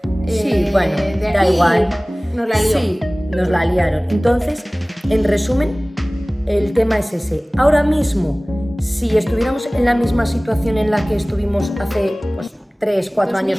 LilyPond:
<<
  \new Staff \with { instrumentName = "Synth pluck" } { \time 4/4 \key des \major \tempo 4 = 96 r8. ees''16 r16 des''16 ees''16 r16 f''16 r8 f''16 ees''8. r16 | r8. ees''16 r16 c''16 bes'16 r16 c''16 r8 c''16 ees''8. r16 | r1 | r1 |
r1 | }
  \new Staff \with { instrumentName = "Nylon-string guitar" } { \time 4/4 \key des \major r1 | r1 | r1 | r2 r8. <f' des''>16 <ees' c''>16 <des' bes'>16 <c' aes'>16 <aes f'>16~ |
<aes f'>16 r2 r16 <bes ges'>16 <des' bes'>16 <ees' c''>16 <f' des''>16 <des' bes'>16 <bes ges'>16 | }
  \new Staff \with { instrumentName = "Synth stab" } { \clef bass \time 4/4 \key des \major <ges des' ees'>8. <ges des' ees'>8. <ges des' ees'>8 r8 <ges des' ees'>16 r8 <ges des' ees'>16 r8 | <f aes ees'>8. <f aes ees'>8. <f aes ees'>8 r8 <f aes ees'>16 r4 r16 | <f aes des'>8. <f aes des'>8. <f aes des'>8 r8 <f aes des'>16 r4 r16 | <f aes des'>8. <f aes des'>8. <f aes des'>8 r8 <f aes des'>16 r4 r16 |
<ees ges des'>8. <ees ges des'>8. <ees ges des'>8 r8 <ees ges des'>16 r4 r16 | }
  \new Staff \with { instrumentName = "Sub bass" } { \clef bass \time 4/4 \key des \major ees,8. c,8. des,8 ees,8. des,8 r16 ees,16 r16 | f,8. des,8. ees,8 f,8. ees,8 r16 f,16 r16 | des,8. bes,,8. c,8 des,8. c,8 r16 des,16 r16 | des,8. bes,,8. c,8 des,8. c,8 r16 des,16 r16 |
ees,8. c,8. des,8 ees,8. des,8 r16 ees,16 r16 | }
  \new DrumStaff \with { instrumentName = "Drums" } \drummode { \time 4/4 bd8. bd16 sn8 <hc sn>16 bd16 r8. <bd ss>16 <hc sn>4 | bd8. bd16 r8. bd16 bd8 sn16 <bd ss>16 sn32 sn32 sn32 sn32 sn32 sn32 sn32 sn32 | <cymc bd>8. bd16 r8 <hc bd sn>8 bd8. ss16 <hc sn>4 | bd8. bd16 r4 bd8 sn16 <bd ss>16 <hc sn>8 bd8 |
<hh bd>8 hh16 bd16 hh8 <hc hh bd sn>8 <hh bd>8 hh16 ss16 <hc hh sn>8 hh8 | }
>>